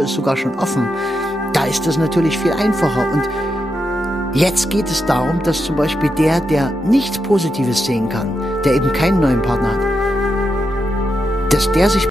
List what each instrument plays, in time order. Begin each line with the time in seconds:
Already playing: analog synth pad G3 C4 F4 G4
0.02 sub bass F1, glass harmonica A5
0.07 alto flute G4
1.87 alto flute G4
3.21 analog synth pad A4
3.73 alto flute F4
4.64 alto flute D#4
5.55 alto flute D4
7.41 sub bass F1, analog synth pad G3
8.33 alto flute A4
9.26 alto flute G4
11.09 alto flute A4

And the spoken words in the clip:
ist sogar schon offen. Da ist das natürlich viel einfacher und Jetzt geht es darum, dass zum Beispiel der, der nichts Positives sehen kann, der eben keinen neuen Partner hat, dass der sich